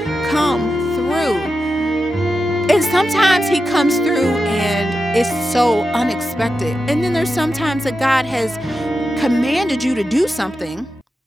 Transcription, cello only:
0.05 0.41 A#4 medium
0.39 1.12 F4 medium
1.10 1.47 G4 medium
1.45 2.14 D#4 medium
2.14 2.85 F4 medium
2.84 3.19 A4 medium
3.17 3.55 G4 soft
3.54 4.25 F4 medium
4.23 4.60 G#4 medium
4.58 5.31 G4 soft
5.30 6.37 D#4 soft
6.37 7.53 B3 medium
7.52 7.90 C#4 soft
7.89 8.68 E4 soft
8.69 10.64 D#4 soft

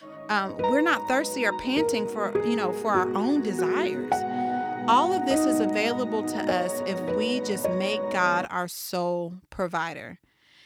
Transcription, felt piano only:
0.00 0.63 D#5 medium
0.59 1.81 B4 medium
1.77 2.38 A#4 medium
2.35 2.96 G#4 medium
2.95 3.79 F#4 medium
4.12 5.33 F#5 medium
5.31 6.52 D#5 medium
6.49 7.09 C#5 medium
7.08 7.68 B4 medium
7.64 8.45 C#5 medium

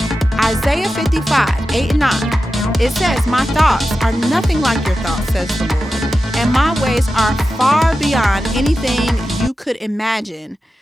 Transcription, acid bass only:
0.00 0.06 A3 medium
0.11 0.14 C#4 medium
0.32 0.37 A3 medium
0.42 0.46 C#4 medium
0.63 0.69 A3 medium
0.74 0.77 C#4 medium
0.95 1.01 A3 medium
1.06 1.09 C#4 medium
1.27 1.33 A3 medium
1.37 1.41 C#4 medium
1.58 1.64 A3 medium
1.69 1.73 C#4 medium
1.90 1.96 A3 medium
2.01 2.04 C#4 medium
2.11 2.17 A3 medium
2.22 2.34 A#3 medium
2.32 2.38 A3 loud
2.54 2.66 G#3 medium
2.64 2.73 A#3 loud
2.75 2.80 A3 medium
2.85 2.89 C#4 medium
2.96 2.99 G#3 loud
3.06 3.12 A3 medium
3.17 3.20 C#4 medium
3.27 3.31 G#3 loud
3.38 3.44 A3 medium
3.49 3.52 C#4 medium
3.59 3.63 G#3 loud
3.70 3.76 A3 medium
3.80 3.84 C#4 medium
3.91 3.94 G#3 loud
4.01 4.07 A3 medium
4.12 4.15 C#4 medium
4.23 4.26 G#3 loud
4.33 4.39 A3 medium
4.44 4.47 C#4 medium
4.54 4.58 G#3 loud
4.65 4.71 A3 medium
4.75 4.79 C#4 medium
4.86 4.89 G#3 loud
4.97 5.02 A3 medium
5.07 5.11 C#4 medium
5.18 5.21 G#3 loud
5.28 5.34 A3 medium
5.39 5.42 C#4 medium
5.49 5.53 G#3 loud
5.60 5.66 A3 medium
5.70 5.74 C#4 medium
5.81 5.84 G#3 loud
5.92 5.97 A3 medium
6.02 6.06 C#4 medium
6.13 6.16 G#3 loud
6.23 6.29 A3 medium
6.34 6.37 C#4 medium
6.44 6.48 G#3 loud
6.55 6.61 A3 medium
6.66 6.69 C#4 medium
6.76 6.80 G#3 loud
6.87 6.92 A3 medium
6.97 7.01 C#4 medium
7.08 7.11 G#3 loud
7.18 7.24 A3 medium
7.29 7.32 C#4 medium
7.39 7.43 G#3 loud
7.50 7.56 A3 medium
7.61 7.64 C#4 medium
7.71 7.75 G#3 loud
7.82 7.88 A3 medium
7.92 7.96 C#4 medium
8.03 8.06 G#3 loud
8.14 8.19 A3 medium
8.24 8.27 C#4 medium
8.35 8.38 G#3 loud
8.45 8.51 A3 medium
8.56 8.59 C#4 medium
8.66 8.70 G#3 loud
8.77 8.83 A3 medium
8.87 8.93 A#3 medium
8.98 9.04 A3 medium
9.09 9.14 A3 loud
9.19 9.25 A3 medium
9.40 9.46 A3 medium

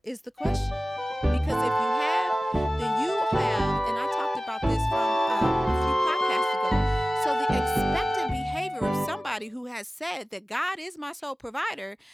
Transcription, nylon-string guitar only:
0.44 0.54 D3 medium
0.44 0.54 G3 medium
0.44 0.54 B3 medium
0.44 0.54 D4 medium
0.44 0.54 G4 medium
1.23 1.32 D3 medium
1.23 1.33 G3 medium
1.23 1.33 B3 medium
1.23 1.33 D4 medium
1.23 1.33 G4 medium
1.49 1.66 E3 soft
1.49 1.67 A3 medium
1.49 1.67 C4 medium
1.49 1.67 E4 medium
2.54 2.63 D3 medium
2.54 2.64 A3 medium
2.54 2.64 D4 medium
2.54 2.64 F#4 medium
3.32 3.41 D3 medium
3.32 3.42 A3 medium
3.32 3.42 D4 medium
3.32 3.42 F#4 medium
3.58 3.76 D3 medium
3.58 3.76 G3 medium
3.58 3.76 B3 medium
3.58 3.76 D4 medium
3.58 3.76 G4 medium
4.62 4.72 E3 medium
4.62 4.72 G3 medium
4.62 4.72 C#4 medium
4.62 4.73 E4 medium
5.41 5.50 E3 medium
5.41 5.50 G3 medium
5.41 5.51 C#4 medium
5.41 5.51 E4 medium
5.68 5.85 D3 medium
5.68 5.84 A3 medium
5.68 5.85 C4 medium
5.68 5.85 F#4 medium
6.71 6.80 D3 medium
6.71 6.81 G3 medium
6.71 6.81 B3 medium
6.71 6.81 D4 medium
6.71 6.81 G4 medium
7.49 7.58 D3 medium
7.49 7.59 G3 medium
7.49 7.59 B3 medium
7.49 7.59 D4 medium
7.49 7.59 G4 medium
7.76 7.93 D3 medium
7.76 7.93 G3 medium
7.76 7.93 B3 medium
7.76 7.93 D4 medium
7.76 7.94 G4 medium
8.80 9.02 G2 medium
8.80 9.02 D3 medium
8.80 9.02 G3 medium
8.80 9.02 B3 medium
8.80 9.03 D4 medium
8.80 9.03 G4 medium

